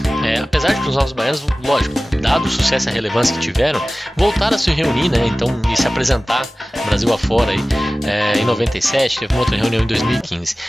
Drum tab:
HH |x-x-x-x-x-o-x-x-|x-x-x-x-x-o-x-x-|x-x-x-x-x-o-x-x-|x-x-x-x-x-o-x-x-|
SD |----o--o--o-o-oo|----o--o----o-oo|----o--o--o-o-oo|----o--o--o-o-oo|
BD |o--o--o--o-o-oo-|o-----o---oo-o--|o--o--o----o-oo-|o-----o---oo-o--|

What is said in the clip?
é, apesar de que os Novos Baianos, lógico, dado o sucesso e a relevância que tiveram, voltaram a se reunir, né? Então, e se apresentar Brasil afora aí, é, em 97, teve uma outra reunião em 2015.